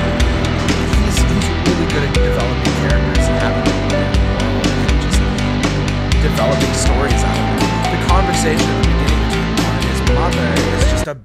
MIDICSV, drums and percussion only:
0, 0, Header, 1, 2, 480
1, 0, Start_track
1, 0, Tempo, 493827
1, 190, Time_signature, 4, 2, 24, 8
1, 10735, End_track
2, 0, Start_track
2, 0, Title_t, "Drums"
2, 193, Note_on_c, 9, 36, 97
2, 194, Note_on_c, 9, 51, 102
2, 290, Note_off_c, 9, 36, 0
2, 291, Note_off_c, 9, 51, 0
2, 432, Note_on_c, 9, 51, 58
2, 529, Note_off_c, 9, 51, 0
2, 563, Note_on_c, 9, 38, 33
2, 660, Note_off_c, 9, 38, 0
2, 663, Note_on_c, 9, 51, 82
2, 675, Note_on_c, 9, 38, 90
2, 760, Note_off_c, 9, 51, 0
2, 772, Note_off_c, 9, 38, 0
2, 903, Note_on_c, 9, 51, 71
2, 905, Note_on_c, 9, 36, 87
2, 1001, Note_off_c, 9, 51, 0
2, 1002, Note_off_c, 9, 36, 0
2, 1133, Note_on_c, 9, 51, 90
2, 1142, Note_on_c, 9, 36, 76
2, 1231, Note_off_c, 9, 51, 0
2, 1239, Note_off_c, 9, 36, 0
2, 1375, Note_on_c, 9, 51, 63
2, 1472, Note_off_c, 9, 51, 0
2, 1609, Note_on_c, 9, 51, 72
2, 1620, Note_on_c, 9, 38, 96
2, 1706, Note_off_c, 9, 51, 0
2, 1718, Note_off_c, 9, 38, 0
2, 1844, Note_on_c, 9, 51, 74
2, 1941, Note_off_c, 9, 51, 0
2, 2083, Note_on_c, 9, 51, 85
2, 2096, Note_on_c, 9, 36, 98
2, 2181, Note_off_c, 9, 51, 0
2, 2194, Note_off_c, 9, 36, 0
2, 2332, Note_on_c, 9, 51, 59
2, 2429, Note_off_c, 9, 51, 0
2, 2576, Note_on_c, 9, 51, 84
2, 2587, Note_on_c, 9, 38, 94
2, 2673, Note_off_c, 9, 51, 0
2, 2685, Note_off_c, 9, 38, 0
2, 2818, Note_on_c, 9, 51, 66
2, 2821, Note_on_c, 9, 36, 82
2, 2915, Note_off_c, 9, 51, 0
2, 2918, Note_off_c, 9, 36, 0
2, 3062, Note_on_c, 9, 36, 86
2, 3062, Note_on_c, 9, 51, 83
2, 3159, Note_off_c, 9, 36, 0
2, 3160, Note_off_c, 9, 51, 0
2, 3305, Note_on_c, 9, 51, 52
2, 3402, Note_off_c, 9, 51, 0
2, 3552, Note_on_c, 9, 51, 69
2, 3564, Note_on_c, 9, 38, 101
2, 3649, Note_off_c, 9, 51, 0
2, 3661, Note_off_c, 9, 38, 0
2, 3788, Note_on_c, 9, 51, 72
2, 3885, Note_off_c, 9, 51, 0
2, 4026, Note_on_c, 9, 36, 108
2, 4028, Note_on_c, 9, 51, 85
2, 4123, Note_off_c, 9, 36, 0
2, 4125, Note_off_c, 9, 51, 0
2, 4273, Note_on_c, 9, 51, 62
2, 4370, Note_off_c, 9, 51, 0
2, 4508, Note_on_c, 9, 51, 87
2, 4520, Note_on_c, 9, 38, 93
2, 4605, Note_off_c, 9, 51, 0
2, 4617, Note_off_c, 9, 38, 0
2, 4749, Note_on_c, 9, 36, 89
2, 4753, Note_on_c, 9, 51, 71
2, 4846, Note_off_c, 9, 36, 0
2, 4850, Note_off_c, 9, 51, 0
2, 4989, Note_on_c, 9, 36, 78
2, 4995, Note_on_c, 9, 51, 85
2, 5087, Note_off_c, 9, 36, 0
2, 5093, Note_off_c, 9, 51, 0
2, 5231, Note_on_c, 9, 51, 62
2, 5328, Note_off_c, 9, 51, 0
2, 5473, Note_on_c, 9, 51, 77
2, 5485, Note_on_c, 9, 38, 98
2, 5571, Note_off_c, 9, 51, 0
2, 5582, Note_off_c, 9, 38, 0
2, 5714, Note_on_c, 9, 51, 68
2, 5811, Note_off_c, 9, 51, 0
2, 5944, Note_on_c, 9, 51, 100
2, 5946, Note_on_c, 9, 36, 113
2, 6041, Note_off_c, 9, 51, 0
2, 6044, Note_off_c, 9, 36, 0
2, 6183, Note_on_c, 9, 54, 62
2, 6193, Note_on_c, 9, 51, 59
2, 6280, Note_off_c, 9, 54, 0
2, 6290, Note_off_c, 9, 51, 0
2, 6322, Note_on_c, 9, 38, 35
2, 6417, Note_on_c, 9, 54, 81
2, 6419, Note_off_c, 9, 38, 0
2, 6422, Note_on_c, 9, 51, 74
2, 6434, Note_on_c, 9, 38, 100
2, 6514, Note_off_c, 9, 54, 0
2, 6519, Note_off_c, 9, 51, 0
2, 6531, Note_off_c, 9, 38, 0
2, 6667, Note_on_c, 9, 36, 92
2, 6673, Note_on_c, 9, 51, 65
2, 6764, Note_off_c, 9, 36, 0
2, 6770, Note_off_c, 9, 51, 0
2, 6884, Note_on_c, 9, 54, 61
2, 6906, Note_on_c, 9, 36, 81
2, 6908, Note_on_c, 9, 51, 86
2, 6981, Note_off_c, 9, 54, 0
2, 7003, Note_off_c, 9, 36, 0
2, 7005, Note_off_c, 9, 51, 0
2, 7133, Note_on_c, 9, 54, 71
2, 7149, Note_on_c, 9, 51, 54
2, 7230, Note_off_c, 9, 54, 0
2, 7246, Note_off_c, 9, 51, 0
2, 7366, Note_on_c, 9, 54, 95
2, 7392, Note_on_c, 9, 51, 73
2, 7403, Note_on_c, 9, 38, 99
2, 7463, Note_off_c, 9, 54, 0
2, 7489, Note_off_c, 9, 51, 0
2, 7500, Note_off_c, 9, 38, 0
2, 7606, Note_on_c, 9, 54, 69
2, 7623, Note_on_c, 9, 51, 70
2, 7704, Note_off_c, 9, 54, 0
2, 7721, Note_off_c, 9, 51, 0
2, 7862, Note_on_c, 9, 36, 112
2, 7863, Note_on_c, 9, 51, 88
2, 7959, Note_off_c, 9, 36, 0
2, 7961, Note_off_c, 9, 51, 0
2, 8095, Note_on_c, 9, 54, 65
2, 8104, Note_on_c, 9, 51, 62
2, 8192, Note_off_c, 9, 54, 0
2, 8201, Note_off_c, 9, 51, 0
2, 8330, Note_on_c, 9, 54, 90
2, 8350, Note_on_c, 9, 51, 83
2, 8362, Note_on_c, 9, 38, 90
2, 8427, Note_off_c, 9, 54, 0
2, 8447, Note_off_c, 9, 51, 0
2, 8459, Note_off_c, 9, 38, 0
2, 8586, Note_on_c, 9, 36, 94
2, 8590, Note_on_c, 9, 51, 73
2, 8684, Note_off_c, 9, 36, 0
2, 8688, Note_off_c, 9, 51, 0
2, 8814, Note_on_c, 9, 54, 70
2, 8825, Note_on_c, 9, 36, 87
2, 8829, Note_on_c, 9, 51, 91
2, 8911, Note_off_c, 9, 54, 0
2, 8922, Note_off_c, 9, 36, 0
2, 8926, Note_off_c, 9, 51, 0
2, 9052, Note_on_c, 9, 54, 69
2, 9068, Note_on_c, 9, 51, 67
2, 9150, Note_off_c, 9, 54, 0
2, 9165, Note_off_c, 9, 51, 0
2, 9304, Note_on_c, 9, 51, 80
2, 9307, Note_on_c, 9, 54, 96
2, 9315, Note_on_c, 9, 38, 90
2, 9401, Note_off_c, 9, 51, 0
2, 9405, Note_off_c, 9, 54, 0
2, 9412, Note_off_c, 9, 38, 0
2, 9531, Note_on_c, 9, 54, 64
2, 9546, Note_on_c, 9, 51, 69
2, 9628, Note_off_c, 9, 54, 0
2, 9643, Note_off_c, 9, 51, 0
2, 9787, Note_on_c, 9, 36, 120
2, 9787, Note_on_c, 9, 51, 93
2, 9884, Note_off_c, 9, 36, 0
2, 9885, Note_off_c, 9, 51, 0
2, 10023, Note_on_c, 9, 54, 62
2, 10035, Note_on_c, 9, 51, 65
2, 10120, Note_off_c, 9, 54, 0
2, 10132, Note_off_c, 9, 51, 0
2, 10265, Note_on_c, 9, 54, 82
2, 10267, Note_on_c, 9, 51, 73
2, 10279, Note_on_c, 9, 38, 95
2, 10362, Note_off_c, 9, 54, 0
2, 10364, Note_off_c, 9, 51, 0
2, 10376, Note_off_c, 9, 38, 0
2, 10510, Note_on_c, 9, 36, 91
2, 10514, Note_on_c, 9, 51, 72
2, 10607, Note_off_c, 9, 36, 0
2, 10611, Note_off_c, 9, 51, 0
2, 10735, End_track
0, 0, End_of_file